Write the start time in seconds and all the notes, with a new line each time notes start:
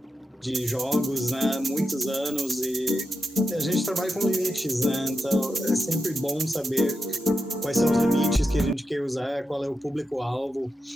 0.55 shaker
0.68 shaker
0.79 shaker
0.92 G3 A#3 D4 F4 A4, shaker
1.04 shaker
1.17 shaker
1.28 shaker
1.41 G3 A#3 D4 F4 A4, shaker
1.53 shaker
1.65 shaker
1.77 G3 A#3 D4 F4 A4, shaker
1.90 shaker
2.01 shaker
2.14 shaker
2.26 shaker
2.38 shaker
2.50 shaker
2.63 shaker
2.75 shaker
2.87 G3 A#3 D4 F4 A#4, shaker
2.99 shaker
3.12 shaker
3.23 shaker
3.36 G3 A#3 D4 F4 A4, shaker
3.48 shaker
3.60 shaker
3.72 G3 A#3 D4 F4 A4, shaker
3.85 shaker
3.96 shaker
4.09 shaker
4.21 G3 A#3 D4 F4 A4, shaker
4.34 shaker
4.45 shaker
4.58 shaker
4.69 shaker
4.82 G3 A#3 D4 F4 A4, shaker
4.94 shaker
5.07 shaker
5.18 shaker
5.31 G3 A#3 D4 F4 A4, shaker
5.43 shaker
5.56 shaker
5.67 G3 A#3 D4 F4 A4, shaker
5.80 shaker
5.92 shaker
6.04 shaker
6.16 shaker
6.29 shaker
6.40 shaker
6.53 shaker
6.64 shaker
6.77 G3 A#3 D4 F4 A#4, shaker
6.89 shaker
7.02 shaker
7.13 shaker
7.26 G3 A#3 D4 F4 A4, shaker
7.38 shaker
7.51 shaker
7.62 shaker
7.75 G3 A#3 D4 F4 A#4, shaker
7.87 shaker
8.00 shaker
8.11 shaker
8.24 shaker
8.35 G1 A#3 D4 F4 D5, kick, shaker
8.49 shaker
8.60 high conga, low conga, shaker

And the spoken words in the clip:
de jogos, né? Muitos anos e a gente trabalha com limites, né? Então, é sempre bom saber quais são os limites que a gente quer usar, qual é o público-alvo.